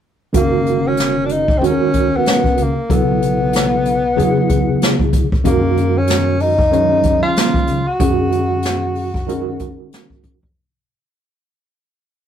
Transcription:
0.33 1.58 F#1 medium
0.33 1.42 D#3 medium
0.33 1.42 G#3 medium
0.33 0.89 A#3 medium
0.33 1.43 C#4 medium
0.33 1.43 F#4 medium
0.33 1.43 A#4 medium
0.33 kick loud
0.33 closed hi-hat medium
0.66 closed hi-hat medium
0.88 1.27 C#4 medium
0.97 snare loud
0.97 closed hi-hat medium
1.25 1.34 D4 medium
1.25 closed hi-hat medium
1.32 1.60 D#4 medium
1.48 kick medium
1.58 2.17 D#2 medium
1.58 2.70 D#3 medium
1.58 2.70 G#3 medium
1.58 1.67 C4 medium
1.58 2.71 C#4 medium
1.63 2.18 C#4 loud
1.63 2.71 F#4 medium
1.63 1.70 G#4 medium
1.63 closed hi-hat medium
1.69 2.74 A#4 medium
1.93 kick medium
1.93 closed hi-hat medium
2.16 2.64 B3 medium
2.26 snare loud
2.26 closed hi-hat medium
2.44 kick medium
2.57 2.74 C#2 medium
2.57 closed hi-hat medium
2.62 2.96 A#3 medium
2.89 4.13 B1 medium
2.89 3.98 C#3 medium
2.89 3.98 F#3 medium
2.89 3.98 B3 medium
2.89 3.99 E4 medium
2.89 3.99 A4 medium
2.89 kick medium
2.89 closed hi-hat medium
2.95 5.15 B3 medium
3.22 closed hi-hat medium
3.53 snare loud
3.53 closed hi-hat medium
3.85 closed hi-hat medium
4.16 4.73 E2 loud
4.16 5.25 C#3 medium
4.16 5.25 F#3 medium
4.16 5.26 B3 medium
4.16 5.26 E4 medium
4.16 5.26 G#4 loud
4.16 closed hi-hat medium
4.49 kick medium
4.49 closed hi-hat medium
4.82 snare loud
4.82 closed hi-hat medium
4.99 kick medium
5.13 5.29 D2 medium
5.13 kick medium
5.13 closed hi-hat medium
5.32 kick medium
5.44 7.19 F#2 loud
5.44 6.53 D#3 medium
5.44 6.53 G#3 medium
5.44 5.99 A#3 medium
5.44 6.53 C#4 medium
5.44 6.54 F#4 medium
5.44 6.54 A#4 medium
5.44 kick loud
5.44 closed hi-hat loud
5.77 closed hi-hat medium
5.98 6.43 C#4 medium
6.07 snare loud
6.07 closed hi-hat medium
6.40 7.22 D#4 medium
6.40 open hi-hat medium
6.59 kick medium
6.71 7.80 D#3 medium
6.71 7.81 F#3 medium
6.71 7.81 G#3 medium
6.71 7.81 C#4 medium
6.71 7.81 C#5 medium
6.71 closed hi-hat medium
7.03 kick medium
7.03 closed hi-hat medium
7.23 7.89 F4 medium
7.36 snare loud
7.36 closed hi-hat medium
7.54 kick medium
7.67 7.85 C#2 medium
7.67 closed hi-hat medium
7.87 9.92 F#4 medium
7.99 9.74 F#2 medium
7.99 9.08 D#3 medium
7.99 9.08 G#3 medium
7.99 9.09 C#4 medium
7.99 9.09 F#4 medium
7.99 9.09 G#4 medium
7.99 kick loud
7.99 closed hi-hat medium
8.32 closed hi-hat medium
8.62 snare loud
8.62 closed hi-hat medium
8.95 open hi-hat medium
9.14 kick medium
9.27 10.36 D#3 medium
9.27 10.36 G#3 medium
9.27 10.36 C#4 medium
9.27 10.37 F#4 medium
9.27 10.37 A#4 medium
9.27 closed hi-hat medium
9.59 kick medium
9.59 closed hi-hat medium
9.92 snare loud
9.92 closed hi-hat medium
10.10 10.22 G#2 medium
10.10 kick medium
10.24 10.52 F2 medium
10.24 kick medium
10.24 closed hi-hat medium
10.43 kick medium

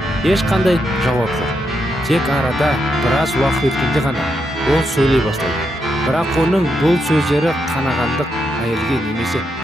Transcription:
0.00 0.18 F#1 medium
0.00 0.18 F#2 medium
0.00 0.72 A3 medium
0.00 0.26 D5 medium
0.21 0.39 G1 medium
0.21 0.39 G2 medium
0.42 0.60 A1 medium
0.42 0.60 A2 medium
0.42 0.68 C5 medium
0.62 0.80 A#1 medium
0.62 0.80 A#2 medium
0.83 1.09 C2 medium
0.83 1.09 C3 medium
0.83 1.09 G3 medium
0.83 1.09 A#4 medium
1.25 1.51 D2 medium
1.25 1.51 D3 medium
1.25 1.43 F#3 medium
1.25 1.51 A4 medium
1.46 1.64 A3 medium
1.66 1.85 A#1 medium
1.66 1.84 A#2 medium
1.66 1.92 A#3 medium
1.66 2.37 G4 medium
1.87 2.05 C2 medium
1.87 2.05 C3 medium
2.08 2.26 D2 medium
2.08 2.26 D3 medium
2.08 2.33 C4 medium
2.29 2.46 D#2 medium
2.29 2.47 D#3 medium
2.49 3.20 D2 medium
2.49 3.20 D3 medium
2.49 2.67 D4 medium
2.49 2.75 G5 medium
2.70 2.88 E4 medium
2.91 3.16 F4 loud
2.91 3.97 F5 medium
3.31 3.57 C2 medium
3.31 3.57 C3 medium
3.31 3.57 E4 loud
3.73 3.98 D2 medium
3.73 3.98 D3 medium
3.73 3.98 D4 medium
4.13 4.39 E2 medium
4.13 4.39 E3 medium
4.13 4.39 C#4 medium
4.13 4.85 E5 medium
4.55 4.81 C#2 medium
4.55 4.81 C#3 medium
4.55 4.81 E4 medium
4.96 5.22 A1 medium
4.96 5.22 A2 medium
4.96 5.22 A4 medium
4.96 5.14 C#5 medium
5.17 5.35 D5 medium
5.38 5.64 E2 medium
5.38 5.64 E3 medium
5.38 5.64 G4 loud
5.38 5.56 E5 medium
5.60 5.77 F5 medium
5.81 6.06 D2 medium
5.81 6.06 D3 medium
5.81 6.06 F4 medium
5.81 6.06 G5 medium
6.21 6.47 C#2 medium
6.21 6.47 C#3 medium
6.21 6.47 E4 medium
6.21 6.47 A5 medium
6.63 6.89 D2 medium
6.63 6.89 D3 medium
6.63 7.35 D4 medium
6.63 6.81 F5 medium
6.84 7.02 G5 medium
7.04 7.30 F2 medium
7.04 7.31 F3 medium
7.04 7.23 A5 medium
7.25 7.44 A#5 medium
7.45 8.19 E2 medium
7.45 8.18 E3 medium
7.45 7.72 C4 medium
7.45 7.64 G5 medium
7.67 7.86 A5 medium
7.89 8.15 D4 medium
7.89 8.15 A#5 medium
8.30 8.57 D2 medium
8.30 8.56 D3 medium
8.30 8.49 E4 medium
8.30 8.56 A5 medium
8.51 8.69 F4 medium
8.72 8.98 E2 medium
8.72 8.98 E3 medium
8.72 8.90 E4 medium
8.72 8.98 G5 medium
8.93 9.11 D4 medium
9.14 9.40 F2 soft
9.14 9.40 F3 medium
9.14 9.63 C4 soft
9.14 9.40 F5 medium
9.56 9.63 C2 medium
9.56 9.63 C3 medium
9.56 9.63 A5 medium

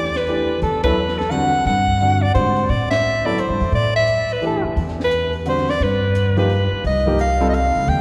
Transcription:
0.00 0.59 E2 medium
0.00 0.11 E3 soft
0.00 0.11 A3 soft
0.00 0.11 D4 soft
0.00 0.11 G4 medium
0.00 0.18 D5 medium
0.05 snare soft
0.15 0.62 B4 medium
0.15 snare soft
0.15 open hi-hat soft
0.27 0.48 E3 soft
0.27 0.47 A3 soft
0.27 0.48 D4 soft
0.27 0.48 G4 medium
0.27 open hi-hat soft
0.62 1.62 E2 medium
0.62 0.83 A4 medium
0.62 open hi-hat soft
0.83 0.96 F#3 medium
0.83 0.96 B3 medium
0.83 0.96 E4 medium
0.83 0.96 A4 medium
0.83 1.20 B4 medium
0.83 kick medium
0.83 ride medium
1.08 snare soft
1.18 1.32 A4 medium
1.18 snare soft
1.18 open hi-hat soft
1.31 1.51 D3 medium
1.31 1.51 G3 medium
1.31 1.51 C4 medium
1.31 1.51 F#4 medium
1.31 1.66 F#5 loud
1.31 closed hi-hat soft
1.53 open hi-hat soft
1.65 2.31 G2 medium
1.65 2.23 F#5 medium
1.65 open hi-hat soft
1.88 kick medium
2.00 2.20 D3 soft
2.00 2.21 G3 soft
2.00 2.21 C4 soft
2.00 2.21 F#4 medium
2.00 open hi-hat soft
2.22 2.34 D5 medium
2.34 2.67 G#2 medium
2.34 2.69 D3 soft
2.34 2.69 G3 soft
2.34 2.70 C4 soft
2.34 2.70 F#4 soft
2.34 2.71 C5 medium
2.34 closed hi-hat soft
2.56 open hi-hat soft
2.69 3.46 A2 medium
2.69 2.90 D5 medium
2.69 open hi-hat soft
2.90 3.27 E5 medium
2.90 snare medium
2.90 ride medium
3.25 3.37 F#3 medium
3.25 3.37 B3 medium
3.25 3.37 E4 medium
3.25 3.38 A4 medium
3.25 3.41 D5 medium
3.38 3.74 C5 medium
3.38 closed hi-hat soft
3.50 3.60 G2 medium
3.60 3.71 E2 medium
3.60 open hi-hat soft
3.72 4.60 A2 medium
3.72 3.94 D5 medium
3.72 open hi-hat soft
3.96 4.34 E5 medium
4.07 closed hi-hat soft
4.29 4.44 B4 medium
4.29 open hi-hat soft
4.42 4.62 E3 medium
4.42 4.62 A3 soft
4.42 4.62 D4 soft
4.42 4.62 G4 medium
4.42 open hi-hat soft
4.46 4.65 A4 medium
4.64 muted upright bass stroke soft
4.76 5.76 E2 medium
4.76 open hi-hat soft
4.88 snare soft
5.00 snare soft
5.04 5.34 B4 medium
5.11 closed hi-hat soft
5.33 open hi-hat soft
5.45 5.65 D3 medium
5.45 5.66 G3 soft
5.45 5.66 C4 soft
5.45 5.66 F#4 medium
5.45 5.71 C5 medium
5.45 closed hi-hat soft
5.58 snare soft
5.68 5.84 D5 medium
5.68 snare soft
5.68 open hi-hat soft
5.80 6.67 G2 medium
5.80 6.38 B4 medium
5.80 open hi-hat soft
6.15 closed hi-hat medium
6.37 6.48 F3 medium
6.37 6.48 A#3 medium
6.37 6.49 D#4 medium
6.37 6.49 G4 medium
6.37 6.82 B4 medium
6.37 open hi-hat soft
6.50 open hi-hat soft
6.72 muted upright bass stroke soft
6.84 7.71 C2 medium
6.84 7.18 D#5 medium
6.84 open hi-hat soft
7.06 7.18 F3 medium
7.06 7.18 A#3 medium
7.06 7.18 D#4 medium
7.06 7.18 G4 medium
7.19 7.47 F5 medium
7.19 closed hi-hat soft
7.40 7.52 G3 medium
7.40 7.52 C4 medium
7.40 7.52 F4 medium
7.40 7.52 A4 medium
7.40 open hi-hat soft
7.49 7.55 D#5 medium
7.54 7.90 F5 medium
7.54 closed hi-hat soft
7.75 7.87 C#2 medium
7.75 open hi-hat soft
7.87 8.01 D#2 medium
7.87 8.01 G5 medium
7.87 open hi-hat soft

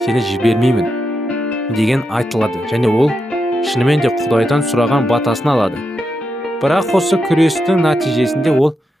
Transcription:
0.00 0.17 D4 soft
0.00 0.16 A#4 medium
0.08 0.42 G4 medium
0.17 0.40 D4 soft
0.17 0.39 A#4 medium
0.40 0.63 D#4 medium
0.40 0.87 F4 medium
0.40 0.62 C5 medium
0.62 0.85 D4 medium
0.62 0.85 A#4 medium
0.85 1.27 A#3 medium
0.85 1.28 D4 medium
0.85 1.27 G4 medium
1.29 1.52 A3 medium
1.29 1.71 D4 medium
1.29 1.51 F4 medium
1.52 1.74 F4 medium
1.52 1.74 C5 medium
1.74 1.96 D4 medium
1.74 1.95 A#4 medium
1.96 2.19 D4 medium
1.96 2.19 A#4 medium
2.18 2.41 A3 medium
2.18 2.41 F4 medium
2.41 2.64 C4 medium
2.41 2.63 A4 loud
2.63 3.05 A#3 medium
2.63 3.05 G4 medium
2.63 2.86 A4 medium
2.87 3.09 A4 medium
3.08 3.31 A3 medium
3.08 3.30 F4 medium
3.08 3.15 G4 medium
3.30 3.53 F4 medium
3.30 3.66 F4 medium
3.30 3.52 C5 medium
3.52 3.75 C4 medium
3.52 3.74 A4 medium
3.67 3.99 G4 loud
3.75 3.98 C4 medium
3.75 3.97 A4 medium
3.98 4.20 D4 medium
3.98 4.45 F4 medium
3.98 4.19 A#4 medium
4.19 4.42 C4 medium
4.19 4.42 A4 medium
4.42 4.85 A#3 medium
4.42 4.87 D4 medium
4.42 4.84 G4 medium
4.87 5.10 A3 medium
4.87 5.29 D4 medium
4.87 5.09 F4 medium
5.09 5.32 F4 medium
5.09 5.31 C5 medium
5.31 5.54 C4 medium
5.31 5.53 A4 medium
5.54 5.77 C4 soft
5.54 5.76 A4 medium
5.76 5.99 A3 medium
5.76 5.98 F4 medium
5.98 6.21 D#4 medium
5.98 6.21 A#4 loud
5.98 6.43 A#4 loud
6.21 6.63 A#3 soft
6.21 6.63 G4 medium
6.45 6.88 A#4 medium
6.66 6.89 A3 medium
6.66 6.88 F4 medium
6.88 7.11 D#4 medium
6.88 7.22 F4 medium
6.88 7.10 C5 medium
7.11 7.33 D4 medium
7.11 7.32 A#4 medium
7.23 7.55 G4 medium
7.33 7.55 D#4 medium
7.33 7.55 A#4 medium
7.55 7.78 D#4 medium
7.55 8.01 F4 medium
7.55 7.78 C5 medium
7.78 8.01 D#4 medium
7.78 8.00 A#4 medium
8.00 8.43 A#3 medium
8.00 8.22 D#4 medium
8.00 8.42 G4 medium
8.23 8.43 D#4 medium
8.44 8.60 A3 medium
8.44 8.60 D#4 medium
8.44 8.60 F4 medium

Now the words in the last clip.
сені жібермеймін деген айтылады. Және ол шынымен де құдайдан сұраған батасын алады. Бірақ осы күрестің нәтижесінде ол